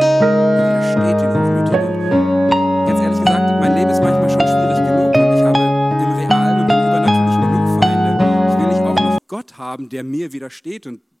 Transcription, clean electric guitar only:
0.00 1.72 D#5 medium
2.52 3.23 A#5 loud
3.27 4.40 F#5 loud
4.40 5.12 F5 medium
5.15 5.50 D#5 medium
5.55 6.26 G#5 loud
6.31 6.66 F#5 medium
6.70 7.08 F5 medium
7.08 7.79 G#5 medium
7.82 8.97 F#5 medium
8.98 9.18 G#5 loud

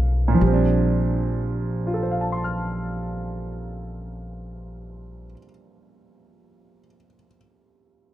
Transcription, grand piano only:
0.00 0.40 D3 soft
0.00 0.33 F3 soft
0.00 0.39 G3 soft
0.00 0.42 A#3 soft
0.00 0.42 C4 medium
0.00 0.43 F5 medium
0.28 5.25 A#2 medium
0.34 5.31 F3 soft
0.41 5.37 G3 soft
0.47 5.44 C4 soft
0.54 5.50 D4 medium
1.87 6.79 F4 soft
1.94 6.87 A4 soft
2.03 6.95 C5 soft
2.11 7.04 F5 soft
2.21 7.14 A5 soft
2.32 7.25 C6 soft
2.44 7.37 F6 soft

